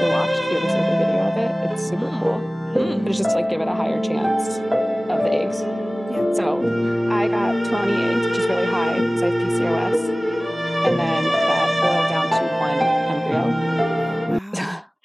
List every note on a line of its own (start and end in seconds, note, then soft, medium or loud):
0.00 2.72 C2 medium
0.00 1.11 G2 soft
0.00 1.66 C3 medium
0.00 2.71 E3 medium
0.00 2.71 C4 medium
0.00 0.59 G4 medium
0.00 1.65 C5 loud
0.00 0.34 D5 medium
0.09 2.20 E3 soft
0.60 2.71 G3 soft
0.60 1.68 E5 medium
0.60 2.74 A5 medium
1.70 1.90 A4 medium
2.25 2.45 G4 soft
2.25 2.77 A#4 medium
2.75 4.20 A2 soft
2.75 6.58 G3 soft
2.75 4.20 G3 soft
2.75 6.59 C4 soft
2.75 4.20 C4 soft
2.75 4.69 G4 medium
2.75 6.58 A4 medium
2.75 6.59 A4 medium
2.75 3.22 C5 medium
3.25 4.20 E5 medium
4.24 4.74 G5 medium
4.72 6.59 C5 medium
4.72 4.81 E5 medium
5.12 5.19 E5 medium
5.19 6.12 D5 medium
6.14 8.94 F4 soft
6.14 8.92 D5 medium
6.61 7.99 A#2 medium
6.61 10.37 A#2 medium
6.61 8.00 F3 soft
6.61 10.36 F3 medium
6.61 8.00 A#3 medium
6.61 10.36 A#3 medium
6.61 10.36 G4 medium
6.61 10.41 A#4 medium
8.97 9.40 A#2 soft
8.97 9.40 F3 soft
8.97 9.40 A#3 soft
9.92 11.81 E4 medium
9.92 10.91 A#4 medium
10.40 14.26 E3 medium
10.40 14.26 C4 medium
10.40 14.26 A#4 medium
10.40 12.34 D5 loud
10.87 13.29 C3 soft
10.87 13.30 E3 soft
10.87 13.29 A#3 medium
10.87 10.97 C5 medium
11.34 11.79 E5 medium
11.82 12.33 G5 medium
12.31 13.33 C5 loud
12.31 14.25 E5 medium
12.31 12.43 A5 loud
12.81 13.82 G5 loud
13.30 13.75 C3 soft
13.30 13.76 E3 soft
13.30 13.75 A#3 medium
13.30 14.29 A#4 loud
13.79 14.38 G4 medium
13.79 14.38 F5 medium
14.28 14.38 D3 medium
14.28 14.38 F3 soft
14.28 14.38 F3 medium
14.28 14.38 A3 medium
14.28 14.38 D4 medium
14.28 14.38 A4 medium
14.28 14.38 A4 loud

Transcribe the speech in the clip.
to watch. If you ever see like a video of it, it's super Mm. cool Mm. but it's just to like give it a higher chance of the eggs. Yeah. So I got 20 eggs, which is really high because I have PCOS. And then that boiled down to one embryo. Oh, wow.